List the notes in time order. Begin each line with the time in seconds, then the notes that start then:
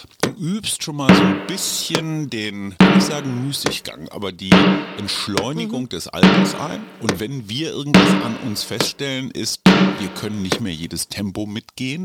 0.23 kick
1.09 snare
1.95 kick
2.80 snare
3.66 kick
4.52 snare
5.37 kick
6.23 snare
7.09 kick
7.94 snare
8.81 kick
9.66 snare
10.52 kick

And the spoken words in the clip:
du übst schon mal so ein bisschen den, ich will nicht sagen Müßiggang, aber die Entschleunigung mhm. des Alters ein. Und wenn wir irgendwas an uns feststellen, ist, wir können nicht mehr jedes Tempo mitgehen.